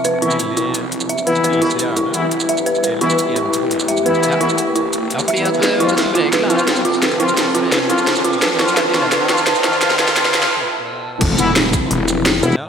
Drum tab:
CC |----------------|----------------|----------------|----------------|
HH |x-x-x-x-x-x-x-x-|x-x-x-x-x-x-x-x-|x-x-x-x-x-x-x-x-|x-x-x-x-x-x-x-x-|
SH |x--xx-x-x-xx-x-x|xx-xx-x-x-xx-x-x|x--xx-x-x-xx-x-x|xx-xx-x-x-xx-x-x|
SD |----------------|----------------|----------------|----------------|
BD |----------------|----------------|----------------|----------------|

CC |----------------|----------------|----------------|----------------|
HH |x-x-x-x-x-x-x-x-|x-x-x-x-x-x-x-x-|x-x-x-x-x-x-x-x-|x-x-x-x---------|
SH |x--xx-x-x-xx-x-x|xx-xx-x-x-xx-x-x|x--xx-x-x-xx-x-x|xx-xx-x---------|
SD |o---o---o---o---|o---o---o---o---|o-o-o-o-o-o-o-o-|oooooooo--------|
BD |----------------|----------------|----------------|----------------|

CC |x---------------|
HH |x-x-x-x-x-x-x-x-|
SH |--x---x---x---xx|
SD |----o-------o---|
BD |o-----o---------|